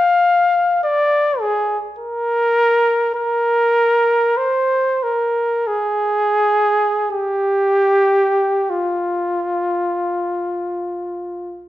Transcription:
0.00 0.83 F5 medium
0.84 1.42 D5 medium
1.40 1.78 G#4 medium
1.99 3.10 A#4 medium
3.15 4.39 A#4 medium
4.37 5.05 C5 medium
5.03 5.69 A#4 medium
5.67 7.11 G#4 medium
7.11 8.72 G4 medium
8.70 11.68 F4 medium

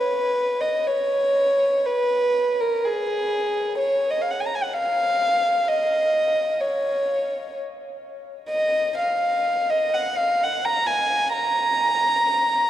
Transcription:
0.00 0.61 B4 medium
0.61 0.88 D#5 medium
0.87 1.87 C#5 medium
1.86 2.59 B4 medium
2.60 2.84 A#4 medium
2.85 3.80 G#4 medium
3.78 4.07 C#5 medium
4.10 4.23 D#5 medium
4.21 4.32 F5 soft
4.31 4.40 F#5 soft
4.40 4.47 G#5 soft
4.47 4.55 A#5 soft
4.55 4.64 G#5 medium
4.63 4.74 F#5 soft
4.73 5.69 F5 medium
5.68 6.61 D#5 medium
6.61 7.56 C#5 medium
8.50 8.94 D#5 medium
8.99 9.70 F5 medium
9.70 9.94 D#5 medium
9.94 10.18 F#5 medium
10.17 10.41 F5 medium
10.44 10.66 F#5 medium
10.65 10.89 A#5 medium
10.87 11.35 G#5 medium
11.33 12.70 A#5 medium

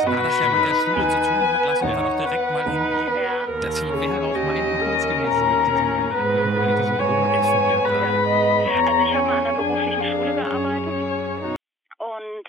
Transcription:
0.07 0.84 B2 medium
0.07 0.54 F#4 soft
0.07 1.83 B4 medium
0.07 0.96 B5 medium
0.53 0.97 D#4 soft
0.96 1.70 D#2 medium
0.96 1.42 D#4 soft
0.96 1.84 G#5 medium
1.40 1.85 B3 soft
1.82 2.53 D#2 medium
1.82 2.27 D#4 soft
1.82 2.27 C#5 medium
1.82 3.06 F#5 medium
2.25 2.66 B3 soft
2.25 3.49 B4 medium
2.66 3.37 D#2 medium
2.66 3.09 D#4 soft
3.07 3.49 B3 soft
3.49 4.25 D#2 medium
3.49 3.95 A#4 medium
3.91 4.79 C#4 soft
3.91 4.36 G#4 medium
3.91 4.37 C#5 medium
4.35 5.17 D#2 medium
4.35 4.83 G4 medium
4.35 5.27 D#5 medium
4.80 5.70 C#4 soft
4.80 6.14 A#4 medium
5.28 6.04 D#2 medium
5.28 6.13 A#5 medium
5.73 6.14 C#4 soft
6.14 6.89 G#2 medium
6.14 6.55 B3 soft
6.14 7.01 B4 medium
6.56 7.40 B3 soft
6.56 7.01 F#5 medium
6.99 7.75 G#2 soft
6.99 7.87 C#5 medium
6.99 7.87 G#5 medium
7.41 8.26 B3 soft
7.84 8.60 G#2 soft
7.84 8.27 B4 soft
7.84 8.71 B5 medium
8.27 8.69 B3 soft
8.27 8.69 D#5 medium
8.70 9.48 E2 medium
8.70 9.60 C#5 medium
8.70 9.14 A#5 medium
9.12 9.57 C#4 soft
9.12 10.02 G#5 medium
9.57 10.36 F2 soft
9.57 10.00 D4 soft
9.57 11.46 G#4 soft
10.00 10.45 D4 soft
10.00 10.46 F5 medium
10.46 11.32 F#2 soft
10.46 10.93 C#4 soft
10.46 11.41 C#5 medium
10.93 11.42 C#4 soft
11.42 11.56 B2 soft
11.42 11.56 D#4 soft
11.42 11.56 F#4 soft
11.42 11.56 C#5 medium

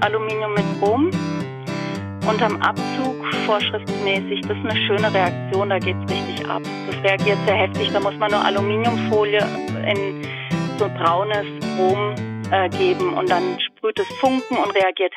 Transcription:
0.02 0.28 B2 medium
0.30 0.82 C3 medium
0.56 0.71 E3 medium
0.56 0.71 G3 medium
0.56 0.72 D4 medium
0.56 0.71 E4 medium
0.72 0.85 D4 medium
0.72 0.84 E4 medium
0.85 1.38 G2 medium
1.12 1.39 E3 medium
1.12 1.39 G3 medium
1.12 1.39 D4 loud
1.12 1.40 E4 loud
1.40 1.93 C3 medium
1.67 1.93 E3 medium
1.67 1.94 G3 medium
1.67 1.94 D4 medium
1.67 1.94 E4 medium
1.95 2.48 G2 medium
2.21 2.48 E3 medium
2.21 2.49 G3 medium
2.21 2.49 D4 medium
2.21 2.49 E4 loud
2.50 3.03 G2 medium
2.76 3.03 D3 medium
2.76 3.04 G3 loud
2.76 3.04 B3 loud
2.76 3.05 G4 loud
3.04 3.30 D3 loud
3.32 3.46 D3 medium
3.32 3.47 G3 medium
3.32 3.47 B3 loud
3.32 3.45 G4 loud
3.47 3.61 B3 soft
3.47 3.60 G4 medium
3.60 4.13 G2 medium
3.87 4.14 D3 medium
3.87 4.14 G3 medium
3.87 4.15 B3 medium
3.87 4.15 G4 loud
4.16 4.42 F#2 medium
4.43 4.69 G2 medium
4.70 5.23 A2 medium
4.98 5.24 E3 medium
4.98 5.25 A3 medium
4.98 5.25 C#4 loud
4.98 5.25 E4 loud
5.26 5.53 B2 loud
5.53 5.80 A2 medium
5.81 6.34 G2 medium
6.08 6.23 D3 medium
6.08 6.23 G3 medium
6.08 6.23 B3 loud
6.08 6.22 G4 loud
6.24 6.37 B3 soft
6.24 6.36 G4 medium
6.37 6.63 D3 loud
6.64 6.90 D3 medium
6.64 6.91 G3 medium
6.64 6.91 B3 medium
6.64 6.91 G4 medium
6.92 7.44 C3 medium
7.19 7.45 E3 medium
7.19 7.46 G3 loud
7.19 7.46 C4 medium
7.19 7.46 E4 loud
7.47 8.00 G2 loud
7.74 7.89 E3 medium
7.74 7.89 G3 medium
7.74 7.89 C4 medium
7.74 7.87 E4 medium
7.88 8.02 C4 medium
7.88 8.01 E4 medium
8.02 8.28 D3 loud
8.29 8.56 D3 medium
8.29 8.56 A3 medium
8.29 8.57 D4 loud
8.29 8.57 F#4 loud
8.57 9.10 A2 loud
8.84 9.11 D3 medium
8.84 9.12 A3 medium
8.84 9.12 D4 medium
8.84 9.12 F#4 medium
9.13 9.38 D3 medium
9.39 9.54 D3 medium
9.39 9.55 A3 medium
9.39 9.55 D4 medium
9.39 9.53 F#4 loud
9.55 9.68 D4 medium
9.55 9.67 F#4 medium
9.68 9.94 A2 medium
9.95 10.22 D3 medium
10.23 10.76 C3 medium
10.51 10.65 E3 medium
10.51 10.65 G3 medium
10.51 10.66 C4 medium
10.51 10.64 E4 loud
10.66 10.79 C4 medium
10.66 10.78 E4 medium
10.78 11.05 B2 loud
11.06 11.33 C3 medium
11.34 11.60 D3 medium
11.61 11.88 D3 medium
11.61 11.88 A3 loud
11.61 11.89 D4 loud
11.61 11.89 F#4 medium
11.89 12.16 B2 medium
12.17 12.43 A2 medium
12.44 12.97 G2 medium
12.72 12.98 D3 medium
12.72 12.99 G3 medium
12.72 12.99 B3 medium
12.72 12.99 G4 loud
13.00 13.26 D3 loud
13.27 13.53 D3 medium
13.27 13.54 G3 medium
13.27 13.54 B3 loud
13.27 13.54 G4 loud
13.97 14.10 A#4 medium
14.10 14.24 B4 medium
14.25 14.38 C5 loud
14.38 14.52 A4 medium
14.53 14.65 G#4 medium
14.65 14.80 G4 medium

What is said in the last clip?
Aluminium mit Brom unterm Abzug vorschriftsmäßig. Das ist eine schöne Reaktion, da geht's richtig ab. Das reagiert sehr heftig, da muss man nur Aluminiumfolie in so braunes Brom äh, geben und dann sprüht es Funken und reagiert